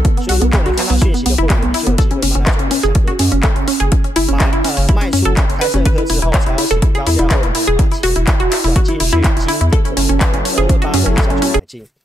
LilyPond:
<<
  \new Staff \with { instrumentName = "Synth pluck" } { \time 4/4 \key fis \minor \tempo 4 = 124 b16 b16 fis'16 b16 b16 fis'16 b16 b16 e'16 b16 b16 e'16 b16 b16 e'16 b16 | a'16 cis'16 cis'16 cis'16 b'16 cis'16 cis'16 gis'16 cis'16 fis'16 cis'16 cis'16 a'16 cis'16 cis'16 gis'16 | cis'16 cis'16 e'16 cis'16 cis'16 e'16 cis'16 cis'16 e'16 cis'16 cis'16 a'16 cis'16 cis'16 b'16 cis'16 | b'16 e'16 e'16 e'16 cis''16 e'16 e'16 a'16 e'16 gis'16 e'16 e'16 b'16 e'16 e'16 gis'16 |
e'16 e'16 fis'16 e'16 e'16 fis'16 e'16 e'16 fis'16 e'16 e'16 e'16 e'16 e'16 e'16 e'16 | a'16 cis'16 cis'16 cis'16 b'16 cis'16 cis'16 gis'16 cis'16 fis'16 cis'16 cis'16 a'16 cis'16 cis'16 gis'16 | }
  \new Staff \with { instrumentName = "Analog synth pad" } { \time 4/4 \key fis \minor r1 | r1 | r1 | r1 |
r1 | <fis cis' e' a'>1 | }
  \new Staff \with { instrumentName = "Sub bass" } { \clef bass \time 4/4 \key fis \minor r8 b,,16 b,,16 r16 b,,16 r16 b,,16 r8 b,,16 fis,,16 r16 b,,16 r16 fis,,16 | r8 fis,,16 fis,,16 r16 fis,,16 r16 fis,,16 r8 fis,16 fis,,16 r16 fis,,16 r16 fis,,16 | r8 fis,,16 fis,,16 r16 fis,,16 r16 fis,,16 r8 fis,16 fis,,16 r16 fis,,16 r16 fis,,16 | r8 e,,16 e,,16 r16 e,,16 r16 e,,16 r8 e,16 e,,16 r16 e,,16 r16 e,,16 |
r8 e,,16 e,,16 r16 e,,16 r16 e,,16 r8 e,,16 e,16 r16 e,,16 r16 e,16 | r8 fis,,16 fis,,16 r16 fis,,16 r16 fis,,16 r8 fis,16 fis,,16 r16 fis,,16 r16 fis,,16 | }
  \new DrumStaff \with { instrumentName = "Drums" } \drummode { \time 4/4 <hh bd>16 hh16 hho16 hh16 <hc hh bd>16 hh16 <hc hho>16 hho16 <hh bd>16 hh16 hho16 hh16 <hc hh bd>16 hh16 hho16 hh16 | <hh bd>16 hh16 hho16 hh16 <hc hh bd>16 hh16 hho16 hh16 <hh bd>16 hh16 hho16 hh16 <hc hh bd>16 hh16 hho16 hh16 | <hh bd>16 hh16 hho16 hh16 <hc hh bd>16 hh16 hho16 hho16 <hh bd>16 hh16 hho16 hh16 <hc hh bd>16 hh16 hho16 hh16 | <hh bd>16 hh16 hho16 hh16 <hc hh bd>16 hh16 hho16 hh16 <hh bd>16 hh16 hho16 hh16 <hc hh bd>16 hh16 hho16 hh16 |
<hh bd>16 hh16 hho16 hh16 <hc hh bd>16 hh16 <hc hho>16 hho16 <hh bd>16 hh16 hho16 hh16 <hc hh bd>16 hh16 hho16 hh16 | <hh bd>16 hh16 hho16 hh16 <hc hh bd>16 hh16 hho16 hh16 <hh bd>16 hh16 hho16 hh16 <hc hh bd>16 hh16 hho16 hh16 | }
>>